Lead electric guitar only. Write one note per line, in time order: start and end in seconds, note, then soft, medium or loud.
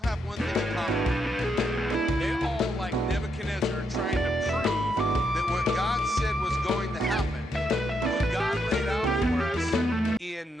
0.41 0.56 E4 medium
0.41 0.56 C#5 medium
0.59 0.73 E4 medium
0.59 0.74 C#5 medium
0.75 0.92 E4 medium
0.75 0.93 C#5 medium
0.92 1.08 D4 medium
0.92 1.08 B4 medium
1.10 1.24 D4 medium
1.10 1.25 B4 medium
1.26 1.41 D4 medium
1.26 1.44 B4 medium
1.44 1.58 B3 medium
1.44 1.59 G#4 medium
1.60 1.75 B3 medium
1.60 1.76 G#4 medium
1.77 1.92 B3 medium
1.77 1.93 G#4 medium
1.94 2.43 E4 medium
4.17 4.46 D5 medium
4.49 4.66 E5 medium
4.67 4.97 B5 medium
5.00 5.66 D6 medium
5.70 7.16 D6 medium
7.55 7.70 E5 medium
7.73 7.88 B4 medium
7.89 8.04 E5 medium
8.06 8.21 D5 medium
8.23 8.38 B4 medium
8.40 8.55 G4 medium
8.57 8.72 B4 medium
8.73 8.90 A#4 medium
8.90 9.05 A4 medium
9.07 9.22 G4 medium
9.23 9.39 B3 medium
9.40 9.56 G4 loud
9.57 9.73 E4 medium
9.74 9.92 B3 medium
9.92 10.17 A3 loud